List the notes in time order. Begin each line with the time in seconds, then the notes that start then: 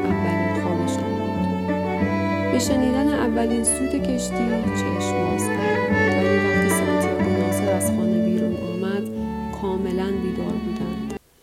Already playing: G2 D4 F#4 G4 B4 D5
0.09 G2 E4 A4
0.24 A4
0.40 C5
0.55 D4 A4
0.71 C4 E4
0.88 C5
1.04 A3
1.20 E4
1.36 F#2
1.52 A4
1.68 D4 D5
1.84 F#4 A4
2.00 G2 E4 B4
2.17 B4
2.32 D5
2.49 B4
2.65 D2 D4 D5
2.82 A4
3.00 D5
3.18 A4
3.33 F#4 D5
3.49 D5 F#5
3.67 A3 E5
3.83 F#4
3.98 B1 D5
4.14 B4
4.31 F#4 D5
4.47 A4 B4
4.63 G2 G4 B4
4.79 B4
4.95 F#4 D5
5.11 B4
5.28 G#2
5.43 A4 B4
5.58 G#4 D5
5.74 B4
5.90 G2 A4 C#5
6.06 F#4 A4
6.22 G4 C#5
6.38 A4
6.54 F#2 D5
6.70 E4 A4
6.86 D4 D5
7.03 F#4 A4
7.19 G2 E4 D5
7.26 F#4
7.35 E4 B4
7.42 F#4
7.51 E4 D5
7.59 F#4
7.67 E4 B4
7.84 A2 A3 D5
8.02 A4
8.19 D5
8.35 A4
8.51 A2 C#5
8.68 A4
8.83 C#5
9.01 A4
9.16 D2 F#3 A4
9.48 A2
9.67 A3
9.82 A3 B3 F#4
10.14 A2
10.46 C#2 A3
10.79 C#3
11.09 G3 A3 G4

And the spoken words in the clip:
اولین خوابشان بود. به شنیدن اولین سوت کشتی چشم باز کردند ولی وقتی سانتیاگو ناصر از خانه بیرون آمد کاملا بیدار بودند.